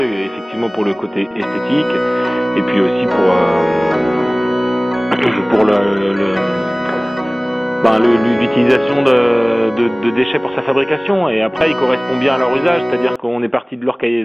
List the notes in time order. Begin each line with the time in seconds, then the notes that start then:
Already playing: F#4 D#5 F#5
0.06 A#3
0.51 F#2 F#3
0.97 A#3
1.42 B1 B2 F#3 B3 D#4 F#4 B4 D#5
2.27 D#4 F#4 B4
3.10 F#1 F#2 G#3 A#3 D#4 G#4 A#4 C#5
3.93 B1 B2 F#3 B3 D#4 F#4 B4
4.94 C#5
5.15 B4
5.35 A#4
5.56 E1 E2 E3 B3 E4 G#4
5.76 A#4
5.96 B4
6.16 C#5
6.36 D#1 D#2 F#3 B3 F#4 B4 D#5
7.19 D#4 F#4 B4
8.04 E1 E2 G#3 C#4 E4 G#4 C#5
8.91 F#1 F#2 F#3 C#4 F#4 B4
9.79 C#4 F#4 A#4
11.56 B1 B2 F#3 B3 D#4 B4 D#5 F#5
12.41 F#4 B4 D#5